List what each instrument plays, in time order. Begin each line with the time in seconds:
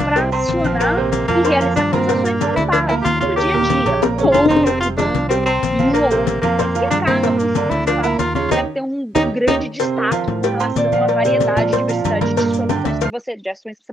Already playing: grand piano F3 F4 F5, tenor saxophone D4
0.00 fingered electric bass C2, cowbell, high conga, maracas
0.16 grand piano G3 G4 G5, tenor saxophone C4, cowbell, low agogo, maracas
0.32 tenor saxophone C4, grand piano C4 C5 C6, high conga, low agogo
0.48 fingered electric bass A#1, cowbell, high conga, maracas
0.64 grand piano F3 F4 F5, high conga, low agogo, maracas
0.79 tenor saxophone A#3, cowbell, low agogo, maracas
0.97 grand piano C3 C4 C5, high conga
1.11 tenor saxophone A#3, cowbell, high conga, low agogo, maracas
1.28 fingered electric bass F2, grand piano F3 F4 F5, tenor saxophone A#3, cowbell, high conga, low conga, low agogo, maracas
1.45 grand piano C4 C5 C6, cowbell, maracas
1.61 grand piano F3 F4 F5, high conga, low agogo, maracas
1.76 fingered electric bass G2, tenor saxophone D4, cowbell, high conga, low agogo, maracas
1.93 grand piano A#3 A#4 A#5, tenor saxophone C4, cowbell, high conga, maracas
2.09 grand piano A#2 A#3 A#4, cowbell, high conga, low agogo, maracas
2.25 tenor saxophone A#3, high conga, maracas
2.41 grand piano D3 D4 D5, cowbell, high conga, low agogo, maracas
2.56 fingered electric bass D2, tenor saxophone E4, cowbell, high conga, maracas
2.72 grand piano F3 F4 F5, tenor saxophone D4, cowbell, low agogo, maracas
2.89 grand piano A#3 A#4 A#5, tenor saxophone E4, high conga, low agogo
3.02 fingered electric bass D#2, tenor saxophone F4 G4, high conga, maracas
3.06 cowbell, low timbale
3.20 grand piano C#3 C#4 C#5, tenor saxophone F4, high conga, low agogo, maracas
3.36 tenor saxophone G4, cowbell, low agogo, maracas
3.54 grand piano A#2 A#3 A#4
3.70 cowbell, high conga, high timbale, low agogo, maracas
3.85 fingered electric bass A#1, grand piano C#3 C#4 C#5, cowbell, high conga, low conga, low agogo, maracas
4.02 grand piano A#3 A#4 A#5, cowbell, high bongo, high conga, low conga, low timbale, maracas
4.18 grand piano C#3 C#4 C#5, high conga, low timbale, low agogo, maracas
4.24 low bongo
4.32 fingered electric bass F1, tenor saxophone F4, cowbell, low bongo, high conga, low timbale, low agogo, maracas
4.46 tenor saxophone D#4, low bongo
4.50 grand piano C4 C5 C6, cowbell, high conga, low timbale, maracas
4.56 low bongo
4.64 grand piano C3 C4 C5, tenor saxophone C4, cowbell, high conga, low agogo, maracas
4.80 tenor saxophone F4, high conga, maracas
4.97 grand piano F3 F4 F5, tenor saxophone D4, cowbell, high conga, low agogo, maracas
5.14 fingered electric bass C2, cowbell, high conga, maracas
5.29 grand piano G3 G4 G5, tenor saxophone C4, cowbell, high conga, low agogo, maracas
5.45 tenor saxophone C4, grand piano C4 C5 C6, high conga, low agogo, maracas
5.62 fingered electric bass A#1, cowbell, high conga, maracas
5.79 grand piano F3 F4 F5, high conga, low agogo, maracas
5.93 tenor saxophone A#3, cowbell, low agogo, maracas
6.11 grand piano C3 C4 C5, high conga, maracas
6.27 cowbell, high conga, low agogo, maracas
6.42 fingered electric bass F2, grand piano F3 F4 F5, tenor saxophone A#3, cowbell, high conga, low conga, low agogo, maracas
6.59 grand piano C4 C5 C6, cowbell, high conga, low conga, maracas
6.75 grand piano F3 F4 F5, high conga, low agogo, maracas
6.90 fingered electric bass G2, tenor saxophone D4, cowbell, high conga, low timbale, low agogo, maracas
7.07 grand piano A#3 A#4 A#5, tenor saxophone C4, cowbell, high conga, maracas
7.23 grand piano A#2 A#3 A#4, cowbell, high conga, low agogo, maracas
7.38 tenor saxophone A#3, high conga, maracas
7.55 grand piano D3 D4 D5, cowbell, high conga, low agogo, maracas
7.70 fingered electric bass D2, tenor saxophone E4, cowbell, high conga, maracas
7.87 grand piano F3 F4 F5, tenor saxophone D4, cowbell, high conga, low agogo, maracas
8.03 grand piano A#3 A#4 A#5, tenor saxophone E4, high conga, low agogo, maracas
8.19 fingered electric bass D#2, tenor saxophone F4, cowbell, high conga, low timbale, maracas
8.35 grand piano C#3 C#4 C#5, tenor saxophone F4, high conga, low agogo, maracas
8.51 fingered electric bass D#2, grand piano C#4 D#4 G4, tenor saxophone D#4, cowbell, high conga, high timbale, maracas
9.15 fingered electric bass D#2, grand piano C#4 D#4 G4, tenor saxophone D#4, cowbell, high conga, high timbale, maracas
9.47 fingered electric bass D#2, grand piano C#4 D#4 G4, tenor saxophone D#4, cowbell, high conga, high timbale, maracas
9.79 grand piano C3 C4 C5, harp C5, cowbell, high conga, low agogo, maracas
9.96 harp A#4, high conga
10.11 grand piano F3 F4 F5, harp C5, cowbell, high conga, low agogo, maracas
10.27 fingered electric bass A2, cowbell, high conga, maracas
10.43 grand piano G3 G4 G5, harp A4, cowbell, high conga, low agogo, maracas
10.60 grand piano C4 C5 C6, high conga, low agogo, maracas
10.75 fingered electric bass A#2, harp D5, cowbell, high conga, low timbale, maracas
10.92 grand piano F3 F4 F5, harp C5, high conga, low agogo, maracas
11.08 harp D5, cowbell, high conga, low agogo, maracas
11.24 grand piano C3 C4 C5, high conga, maracas
11.40 harp A#4, cowbell, high conga, low agogo, maracas
11.56 fingered electric bass A#2, grand piano F3 F4 F5, cowbell, high conga, low conga, low agogo, maracas
11.72 grand piano C4 C5 C6, cowbell, high conga, low conga, maracas
11.89 grand piano F3 F4 F5, high conga, low agogo, maracas
12.05 fingered electric bass G2, cowbell, high conga, low agogo, maracas
12.21 grand piano A#3 A#4 A#5, cowbell, high conga, maracas
12.37 grand piano A#2 A#3 A#4, cowbell, low agogo, maracas
12.54 high conga, maracas
12.69 grand piano D3 D4 D5, harp G5, cowbell, high conga, low agogo, maracas
12.85 fingered electric bass D2, harp E5, cowbell, high conga, maracas
13.01 grand piano F3 F4 F5, harp F5, cowbell, high conga, low agogo, maracas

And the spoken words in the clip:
para acionar e realizar transações mais básicas do dia a dia. Um outro banco em um ou outro país, que acaba conseguindo, de fato, né, ter um, um, grande destaque com relação à variedade e diversidade de soluções que você, de ações que você